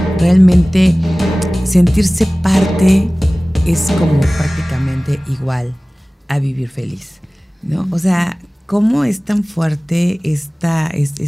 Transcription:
Already playing: E1
0.19 E1, open hi-hat
0.52 E1, kick, open hi-hat
0.85 E2, open hi-hat
1.03 snare
1.18 E1, snare, open hi-hat
1.52 B1, open hi-hat
1.87 E1, kick, open hi-hat
2.20 E1, open hi-hat
2.53 E1, snare, open hi-hat
2.87 E1, open hi-hat
3.22 E1, kick, open hi-hat
3.55 E1, kick, open hi-hat
3.73 snare
3.89 E2, snare, open hi-hat
4.22 E1, kick, crash

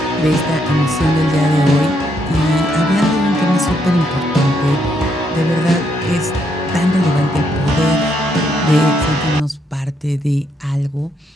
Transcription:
Already playing: B2 F#3 B4 D#5 F#5 D#6
0.00 B1 B3 D#4 D#5, crash
0.17 snare
0.31 B1 B2 F#3 B3, snare, crash
0.65 G#1 B2 F#3 B3 F#4, crash
0.70 F#5
0.99 F#1 F#2 C#3 F#3 C#4 A4 C#5 C#6, kick, crash
1.05 C#5
1.33 F#1 F#2 C#3 F#3, crash
1.66 F#1 F#2 C#3 F#3, snare, crash
1.85 snare
1.99 C#2 F#2 C#3 F#3, crash
2.17 kick
2.32 D2 D3 A3 D4 E4 A4, kick, crash
2.36 E5 A5
2.66 D2 D3 A3 D4, crash
2.86 snare
2.99 D2 D3 A3 D4 D5, snare, crash
3.32 D3 A3 D4, crash
3.37 C#4 C#5
3.65 E1 E2 B2 E3 B4 G#5, kick, crash
3.71 B3 B4
3.99 E1 E2 B2 E3, crash
4.34 E1 E2 B2 E3, snare, crash
4.38 C#4 C#5
4.66 A1 E2 B2 E3, crash
4.70 D#4 D#5
4.84 kick
4.99 B1 B2 F#3 B3 D#5 D#6, kick, crash
5.31 B1 B2 F#3 B3, crash
5.65 B1 B2 F#3 B3, snare, crash
5.98 G#1 B2 F#3 B3, crash
6.33 F#1 F#2 C#3 F#3 A4 C#5 C#6, kick, crash
6.66 F#1 F#2 C#3 F#3, crash
6.99 F#1 F#2 C#3 F#3, snare
7.18 high tom
7.33 F#1 F#2 C#3 F#3, mid tom
7.52 floor tom
7.66 D2 D3 A3 D4 D5 F#5 D6, kick, crash
7.70 A3 A4
8.01 D2 D3 A3 D4, crash
8.34 D2 D3 G#3 A3 D4 G#4, snare, crash
8.61 G#4
8.67 D3 A3 D4 A4, crash
9.00 E1 E2 B2 E3 B3 B4 G#5 E6, kick, crash
9.33 E1 E2 B2 E3, crash

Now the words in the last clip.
de esta emisión del día de hoy y hablando de un tema súper importante, de verdad es tan relevante el poder de sentirnos parte de algo.